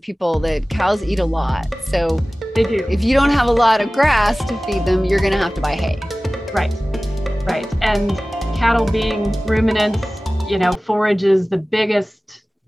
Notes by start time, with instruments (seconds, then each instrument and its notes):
0.34 sub bass D1, kick
0.48 closed hi-hat
0.71 sub bass D2, kick, closed hi-hat
0.80 cross-stick
0.94 closed hi-hat
1.03 sub bass A1
1.17 closed hi-hat
1.49 kick
1.63 sub bass D1, closed hi-hat
1.72 cross-stick
1.86 sub bass G1, closed hi-hat
2.09 sub bass D2, closed hi-hat
2.18 kick
2.33 closed hi-hat
2.42 synth pluck A4
2.55 sub bass G2, clean electric guitar A#3 F4 A4, synth pluck A4, kick, closed hi-hat
2.64 synth pluck A4, cross-stick
2.79 synth pluck C5, cross-stick, closed hi-hat
2.87 sub bass D2
3.02 closed hi-hat
3.10 sub bass G1
3.24 clean electric guitar A#3 F4 A4, closed hi-hat
3.34 sub bass G1, kick
3.48 closed hi-hat
3.57 cross-stick
3.71 closed hi-hat
3.80 clean electric guitar A#3 F4 A4
3.94 closed hi-hat
4.03 sub bass D1, ambient pad D4, kick, crash
4.17 closed hi-hat, high woodblock
4.21 ambient pad A4
4.26 synth pluck D5, open hi-hat
4.40 sub bass D2, clean electric guitar E4 F4 C5, synth pluck G5, kick, closed hi-hat
4.49 cross-stick
4.63 synth pluck F5, closed hi-hat
4.72 sub bass A1, synth pluck F5, cross-stick, open hi-hat
4.76 ambient pad E5
4.86 kick, closed hi-hat
5.10 closed hi-hat
5.18 kick, open hi-hat, high woodblock
5.32 sub bass D1, clean electric guitar E4 F4 C5, synth pluck C5, closed hi-hat
5.41 synth pluck C5, cross-stick
5.56 sub bass G1, closed hi-hat
5.64 ambient pad G4, open hi-hat
5.79 sub bass D2, cross-stick, closed hi-hat
5.88 kick
6.02 ambient pad D5, closed hi-hat, high woodblock
6.10 synth pluck A4, open hi-hat
6.25 sub bass G2, clean electric guitar A#3 F4 A4, synth pluck A4, kick, closed hi-hat
6.34 synth pluck A4, cross-stick
6.48 synth pluck C5, closed hi-hat
6.57 sub bass D2, ambient pad A5, open hi-hat
6.71 closed hi-hat
6.80 sub bass G1
6.94 clean electric guitar A#3 F4 A4, open hi-hat
7.03 sub bass G1, open hi-hat
7.17 closed hi-hat
7.26 cross-stick
7.40 sub bass F1, closed hi-hat
7.49 clean electric guitar A#3 F4 A4, cross-stick, open hi-hat, high woodblock
7.63 cross-stick, closed hi-hat
7.72 sub bass D1, ambient pad D4, kick
7.86 ambient pad A4, closed hi-hat, high woodblock
7.95 synth pluck D5, open hi-hat
8.09 sub bass D2, clean electric guitar E4 F4 C5, synth pluck G5, kick, closed hi-hat
8.18 cross-stick
8.33 ambient pad E5, synth pluck F5, closed hi-hat
8.41 sub bass A1, synth pluck F5, cross-stick, open hi-hat
8.56 kick, closed hi-hat
8.79 synth pluck D5, closed hi-hat
8.87 kick, open hi-hat, high woodblock
9.01 sub bass D1, clean electric guitar E4 F4 C5, synth pluck F5, closed hi-hat
9.11 cross-stick
9.25 sub bass G1, closed hi-hat
9.34 ambient pad G4, open hi-hat
9.48 sub bass D2, ambient pad A5, cross-stick, closed hi-hat
9.57 kick
9.66 ambient pad D5
9.71 closed hi-hat, high woodblock
9.80 synth pluck G5, open hi-hat
9.94 sub bass G2, clean electric guitar A#3 F4 A4, kick, closed hi-hat
10.03 cross-stick
10.17 closed hi-hat
10.26 sub bass D2, synth pluck A5, open hi-hat
10.40 synth pluck A5, closed hi-hat
10.63 clean electric guitar A#3 F4 A4, open hi-hat
10.72 sub bass D1, clean electric guitar F4 A4, synth pluck G5, open hi-hat